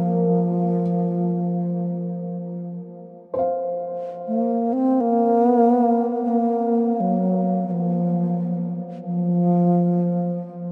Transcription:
0.00 2.79 F3 medium
3.34 10.71 C5 soft
3.39 10.71 F5 soft
4.28 4.75 A#3 medium
4.73 5.02 C4 medium
5.01 5.46 A#3 medium
5.46 5.58 B3 medium
5.58 5.71 A#3 medium
5.71 5.83 B3 medium
5.83 6.24 A#3 medium
6.24 7.02 A#3 medium
7.00 7.66 F#3 medium
7.68 8.79 F3 medium
7.68 7.73 F#3 soft
9.06 10.71 F3 medium

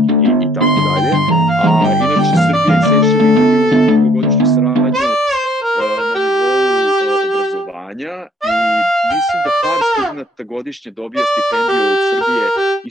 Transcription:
0.09 0.24 D3 medium
0.09 0.25 A3 medium
0.26 0.58 D3 medium
0.26 0.58 B3 loud
0.61 0.76 D3 medium
0.61 0.77 B3 medium
0.61 1.00 C6 medium
0.77 1.09 G2 medium
0.77 1.09 D3 medium
0.99 1.16 G5 medium
1.12 1.27 G2 medium
1.12 1.28 D3 medium
1.12 1.31 C6 medium
1.28 1.61 G2 medium
1.28 1.61 E3 medium
1.28 1.50 A#5 medium
1.49 1.68 F5 medium
1.64 1.79 G2 medium
1.64 1.80 E3 medium
1.64 1.86 A#5 medium
1.81 2.13 G2 medium
1.81 2.13 D3 medium
1.81 2.04 G5 medium
2.02 2.21 D5 medium
2.16 2.32 G2 medium
2.16 2.32 D3 medium
2.16 2.35 G5 medium
2.33 2.65 G2 medium
2.33 2.65 E3 medium
2.33 2.52 F5 medium
2.53 2.69 D5 loud
2.68 2.83 G2 medium
2.68 2.84 E3 medium
2.68 2.86 F5 medium
2.84 3.17 D3 medium
2.84 3.17 A3 medium
2.84 3.02 D5 medium
3.02 4.03 A4 medium
3.20 3.36 D3 medium
3.20 3.36 A3 medium
3.37 3.68 D3 medium
3.37 3.69 B3 medium
3.72 3.87 D3 medium
3.72 3.88 B3 medium
3.88 4.20 D3 medium
3.88 4.20 A3 medium
4.23 4.39 D3 medium
4.23 4.39 A3 medium
4.40 4.72 D3 medium
4.40 4.72 B3 loud
4.76 4.91 D3 medium
4.76 4.91 B3 medium
4.95 5.35 D5 loud
5.35 5.46 C5 loud
5.46 5.62 C5 medium
5.62 5.82 A#4 medium
5.81 6.00 C5 medium
5.99 6.14 A#4 medium
6.15 7.66 G4 loud
8.43 9.13 F5 loud
9.11 9.26 G5 loud
9.29 9.48 F5 medium
9.47 9.61 D5 loud
9.63 9.78 C5 loud
9.81 10.07 A#4 loud
11.17 11.50 D5 loud
11.52 11.67 A#4 medium
11.68 12.18 G4 loud
12.21 12.58 A#4 medium
12.57 12.72 G4 medium

